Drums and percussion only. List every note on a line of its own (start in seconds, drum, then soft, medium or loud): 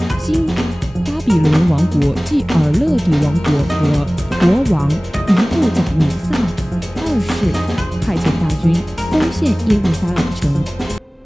0.00 snare soft
0.10 kick loud
0.10 closed hi-hat medium
0.10 shaker soft
0.24 closed hi-hat soft
0.24 shaker soft
0.34 kick loud
0.34 closed hi-hat medium
0.34 shaker medium
0.48 snare soft
0.48 shaker soft
0.58 snare loud
0.58 clap loud
0.58 closed hi-hat medium
0.58 shaker soft
0.71 shaker soft
0.82 kick medium
0.82 closed hi-hat medium
0.82 shaker medium
0.95 shaker soft
1.06 closed hi-hat medium
1.06 shaker soft
1.19 closed hi-hat soft
1.19 shaker soft
1.30 closed hi-hat medium
1.30 shaker medium
1.43 snare medium
1.43 shaker soft
1.53 snare loud
1.53 clap loud
1.53 closed hi-hat medium
1.53 shaker soft
1.68 shaker soft
1.78 closed hi-hat medium
1.78 shaker medium
1.92 closed hi-hat soft
1.92 shaker soft
2.02 kick loud
2.02 closed hi-hat medium
2.02 shaker soft
2.15 snare medium
2.15 shaker soft
2.26 closed hi-hat medium
2.26 shaker medium
2.39 shaker soft
2.50 snare loud
2.50 clap loud
2.50 closed hi-hat loud
2.50 shaker soft
2.63 closed hi-hat soft
2.63 shaker soft
2.74 kick loud
2.74 closed hi-hat medium
2.74 shaker medium
2.87 shaker soft
2.98 closed hi-hat medium
2.98 shaker soft
3.11 snare medium
3.11 shaker soft
3.22 closed hi-hat medium
3.22 shaker medium
3.35 shaker soft
3.46 snare loud
3.46 clap loud
3.46 open hi-hat medium
3.46 shaker soft
3.59 kick loud
3.59 shaker soft
3.70 snare medium
3.70 closed hi-hat medium
3.70 shaker medium
3.83 snare soft
3.83 shaker soft
3.94 kick loud
3.94 closed hi-hat medium
3.94 shaker soft
4.07 closed hi-hat soft
4.07 shaker soft
4.18 kick loud
4.18 closed hi-hat medium
4.18 shaker medium
4.31 snare medium
4.31 shaker soft
4.41 snare loud
4.41 clap loud
4.41 closed hi-hat medium
4.41 shaker soft
4.55 shaker soft
4.66 kick medium
4.66 closed hi-hat medium
4.66 shaker medium
4.79 shaker soft
4.90 closed hi-hat medium
4.90 shaker soft
5.04 closed hi-hat soft
5.04 shaker soft
5.13 kick loud
5.13 closed hi-hat medium
5.13 shaker medium
5.27 snare soft
5.27 shaker soft
5.38 snare loud
5.38 clap loud
5.38 closed hi-hat medium
5.38 shaker soft
5.51 snare loud
5.51 closed hi-hat medium
5.51 shaker soft
5.62 snare loud
5.62 closed hi-hat medium
5.62 shaker medium
5.76 snare loud
5.76 closed hi-hat medium
5.76 shaker soft
5.86 kick loud
5.86 closed hi-hat medium
5.86 shaker soft
6.00 snare medium
6.00 shaker soft
6.10 closed hi-hat medium
6.10 open hi-hat medium
6.10 shaker medium
6.24 shaker soft
6.34 snare loud
6.34 clap loud
6.34 closed hi-hat medium
6.34 shaker soft
6.48 closed hi-hat soft
6.48 shaker soft
6.57 kick medium
6.57 closed hi-hat medium
6.57 open hi-hat medium
6.57 shaker medium
6.72 shaker soft
6.82 closed hi-hat medium
6.82 shaker soft
6.96 snare medium
6.96 shaker soft
7.06 closed hi-hat medium
7.06 open hi-hat medium
7.06 shaker medium
7.20 shaker soft
7.30 snare loud
7.30 clap loud
7.30 open hi-hat medium
7.30 shaker soft
7.43 kick loud
7.43 shaker soft
7.54 snare soft
7.54 closed hi-hat medium
7.54 open hi-hat medium
7.54 shaker medium
7.68 snare soft
7.68 shaker soft
7.78 kick loud
7.78 closed hi-hat medium
7.78 shaker soft
7.92 closed hi-hat soft
7.92 shaker soft
8.02 kick medium
8.02 closed hi-hat medium
8.02 open hi-hat medium
8.02 shaker medium
8.16 snare soft
8.16 shaker soft
8.26 snare loud
8.26 clap loud
8.26 closed hi-hat medium
8.26 shaker soft
8.39 shaker soft
8.50 kick loud
8.50 closed hi-hat medium
8.50 open hi-hat medium
8.50 shaker medium
8.63 shaker soft
8.74 closed hi-hat medium
8.74 shaker soft
8.87 closed hi-hat soft
8.87 shaker soft
8.98 closed hi-hat medium
8.98 open hi-hat medium
8.98 shaker medium
9.11 snare medium
9.11 shaker soft
9.22 snare loud
9.22 clap loud
9.22 closed hi-hat medium
9.22 shaker soft
9.35 shaker soft
9.46 closed hi-hat medium
9.46 open hi-hat medium
9.46 shaker medium
9.59 closed hi-hat soft
9.59 shaker soft
9.70 kick loud
9.70 closed hi-hat medium
9.70 shaker soft
9.83 snare medium
9.83 shaker soft
9.93 closed hi-hat medium
9.93 open hi-hat medium
9.93 shaker medium
10.07 shaker soft
10.18 snare loud
10.18 clap medium
10.18 closed hi-hat medium
10.18 shaker soft
10.31 closed hi-hat soft
10.31 shaker soft
10.42 kick medium
10.42 closed hi-hat medium
10.42 open hi-hat medium
10.42 shaker medium
10.55 shaker soft
10.66 closed hi-hat medium
10.66 shaker soft
10.79 snare medium
10.79 shaker soft
10.90 closed hi-hat medium
10.90 open hi-hat medium
10.90 shaker medium